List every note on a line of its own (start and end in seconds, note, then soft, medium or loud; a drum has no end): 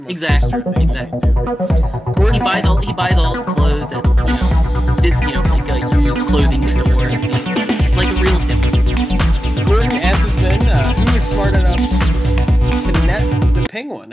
0.29 0.37 B2 medium
0.29 13.67 D4 medium
0.29 kick loud
0.42 0.51 B2 loud
0.47 13.67 A5 medium
0.51 0.60 B3 loud
0.51 13.67 B4 medium
0.66 0.72 F#3 medium
0.76 0.87 E3 medium
0.76 kick loud
0.89 0.93 B2 medium
1.00 1.04 B2 medium
1.13 1.18 B2 medium
1.23 1.30 B2 medium
1.23 kick loud
1.36 1.45 B2 loud
1.47 1.54 B3 loud
1.60 1.65 F#3 medium
1.70 1.81 E3 loud
1.70 kick loud
1.83 1.87 B2 medium
1.93 1.98 B2 medium
2.06 2.12 B2 medium
2.17 2.24 B2 medium
2.17 kick loud
2.30 2.39 B2 loud
2.40 2.48 B3 loud
2.53 2.59 F#3 medium
2.64 2.75 E3 loud
2.64 kick loud
2.77 2.80 B2 medium
2.87 2.92 B2 medium
3.00 3.06 B2 medium
3.11 3.18 B2 medium
3.11 kick loud
3.24 3.32 B2 loud
3.34 3.41 B3 loud
3.47 3.53 F#3 medium
3.57 3.68 E3 loud
3.57 kick loud
3.71 3.74 B2 medium
3.81 3.85 B2 medium
3.94 4.00 B2 medium
4.04 4.34 B1 loud
4.04 4.12 B2 medium
4.04 kick loud
4.04 shaker medium
4.17 4.26 B2 loud
4.17 closed hi-hat soft
4.28 4.35 B3 loud
4.28 open hi-hat medium
4.41 4.93 B1 loud
4.41 4.47 F#3 medium
4.41 snare soft
4.51 4.62 E3 loud
4.51 kick loud
4.51 snare loud
4.51 shaker medium
4.64 4.68 B2 medium
4.75 4.79 B2 medium
4.75 shaker medium
4.88 4.93 B2 medium
4.98 5.05 B2 medium
4.98 kick loud
4.98 shaker medium
5.11 5.27 B1 loud
5.11 5.20 B2 loud
5.11 snare soft
5.22 5.29 B3 loud
5.22 snare soft
5.22 shaker medium
5.35 5.63 F#1 medium
5.35 5.40 F#3 medium
5.45 5.56 E3 loud
5.45 kick loud
5.45 snare loud
5.45 shaker medium
5.58 5.62 B2 medium
5.69 5.78 B1 medium
5.69 5.73 B2 medium
5.69 shaker medium
5.82 5.87 B2 medium
5.92 5.99 B2 medium
5.92 kick loud
5.92 shaker medium
6.05 6.14 B2 loud
6.15 6.23 B3 loud
6.15 snare soft
6.15 shaker medium
6.28 6.81 B1 loud
6.28 6.34 F#3 medium
6.28 closed hi-hat soft
6.38 6.50 E3 medium
6.38 kick loud
6.38 snare loud
6.38 shaker medium
6.52 6.55 B2 medium
6.52 closed hi-hat soft
6.62 6.67 B2 medium
6.62 shaker medium
6.75 6.81 B2 medium
6.86 6.93 B2 medium
6.86 kick loud
6.86 shaker medium
6.99 7.07 B2 loud
7.08 7.16 B2 loud
7.08 shaker medium
7.22 7.26 A2 medium
7.32 7.37 B2 loud
7.32 snare loud
7.32 shaker medium
7.46 7.54 F#3 medium
7.56 7.63 D4 medium
7.56 snare medium
7.56 shaker medium
7.69 7.73 B3 loud
7.69 snare loud
7.79 8.10 B1 loud
7.79 7.87 B2 medium
7.79 kick loud
7.79 closed hi-hat medium
7.79 crash loud
7.79 shaker medium
7.92 8.01 B2 loud
7.92 closed hi-hat soft
8.03 8.10 B3 loud
8.03 finger snap medium
8.03 open hi-hat loud
8.03 open hi-hat medium
8.16 8.68 B1 loud
8.16 8.22 F#3 medium
8.16 snare soft
8.16 closed hi-hat medium
8.26 8.37 E3 loud
8.26 kick loud
8.26 snare loud
8.26 clap loud
8.26 closed hi-hat medium
8.26 shaker medium
8.39 8.43 B2 medium
8.39 closed hi-hat soft
8.49 8.54 B2 medium
8.49 mid tom loud
8.49 open hi-hat loud
8.49 shaker medium
8.63 8.69 B2 medium
8.63 finger snap medium
8.63 closed hi-hat medium
8.73 8.80 B2 medium
8.73 kick loud
8.73 closed hi-hat medium
8.73 shaker medium
8.86 9.02 B1 loud
8.86 8.95 B2 loud
8.86 snare soft
8.96 9.04 B3 loud
8.96 finger snap medium
8.96 snare medium
8.96 open hi-hat loud
8.96 shaker medium
9.10 9.38 F#1 medium
9.10 9.15 F#3 medium
9.10 closed hi-hat medium
9.20 9.31 E3 loud
9.20 kick loud
9.20 snare loud
9.20 clap loud
9.20 closed hi-hat medium
9.20 shaker medium
9.33 9.37 B2 medium
9.43 9.52 B1 medium
9.43 9.48 B2 medium
9.43 open hi-hat medium
9.43 shaker medium
9.57 9.62 B2 medium
9.57 closed hi-hat medium
9.57 mid tom medium
9.67 9.74 B2 medium
9.67 kick loud
9.67 closed hi-hat medium
9.67 shaker medium
9.80 9.89 B2 loud
9.80 closed hi-hat soft
9.90 9.98 B3 loud
9.90 finger snap medium
9.90 snare soft
9.90 open hi-hat loud
9.90 shaker medium
10.03 10.56 B1 loud
10.03 10.09 F#3 medium
10.03 closed hi-hat soft
10.03 closed hi-hat medium
10.13 10.25 E3 loud
10.13 kick loud
10.13 snare loud
10.13 clap loud
10.13 closed hi-hat medium
10.13 shaker medium
10.27 10.30 B2 medium
10.27 closed hi-hat soft
10.37 10.42 B2 medium
10.37 mid tom loud
10.37 open hi-hat loud
10.37 shaker medium
10.50 10.56 B2 medium
10.50 finger snap medium
10.50 closed hi-hat medium
10.60 10.68 B2 medium
10.60 kick loud
10.60 closed hi-hat medium
10.60 shaker medium
10.74 10.82 B2 loud
10.74 mid tom medium
10.84 10.93 A1 medium
10.84 10.91 B3 loud
10.84 open hi-hat loud
10.84 shaker medium
10.97 11.04 B1 medium
10.97 11.03 F#3 medium
10.97 closed hi-hat soft
10.97 mid tom medium
11.07 11.18 E3 loud
11.07 kick loud
11.07 snare loud
11.07 clap loud
11.07 closed hi-hat medium
11.07 shaker medium
11.21 11.24 B2 medium
11.31 11.40 F#1 medium
11.31 11.35 B2 medium
11.31 open hi-hat medium
11.31 shaker medium
11.44 11.51 A1 medium
11.44 11.50 B2 medium
11.44 closed hi-hat medium
11.44 mid tom medium
11.54 11.85 B1 loud
11.54 11.62 B2 medium
11.54 kick loud
11.54 closed hi-hat medium
11.54 shaker medium
11.67 11.76 B2 loud
11.67 closed hi-hat soft
11.77 11.85 B3 loud
11.77 finger snap medium
11.77 open hi-hat medium
11.77 open hi-hat loud
11.91 12.43 B1 medium
11.91 11.97 F#3 medium
11.91 snare soft
11.91 closed hi-hat soft
12.00 12.12 E3 medium
12.00 kick loud
12.00 snare loud
12.00 clap loud
12.00 closed hi-hat medium
12.00 shaker medium
12.14 12.18 B2 medium
12.14 closed hi-hat soft
12.25 12.29 B2 medium
12.25 mid tom loud
12.25 open hi-hat loud
12.25 shaker medium
12.38 12.44 B2 medium
12.38 finger snap medium
12.38 closed hi-hat soft
12.48 12.55 B2 medium
12.48 kick loud
12.48 closed hi-hat medium
12.48 shaker medium
12.61 12.77 B1 loud
12.61 12.70 B2 loud
12.61 snare soft
12.72 12.79 B3 loud
12.72 finger snap medium
12.72 snare soft
12.72 open hi-hat loud
12.72 shaker medium
12.85 13.13 F#1 medium
12.85 12.90 F#3 medium
12.85 closed hi-hat medium
12.95 13.06 E3 loud
12.95 kick loud
12.95 snare loud
12.95 clap loud
12.95 closed hi-hat medium
12.95 shaker medium
13.08 13.12 B2 medium
13.18 13.28 B1 medium
13.18 13.23 B2 medium
13.18 open hi-hat loud
13.18 shaker medium
13.32 13.37 B2 medium
13.32 closed hi-hat soft
13.32 mid tom medium
13.42 13.49 B2 medium
13.42 kick loud
13.42 closed hi-hat medium
13.42 shaker medium
13.55 13.64 B2 loud
13.55 closed hi-hat soft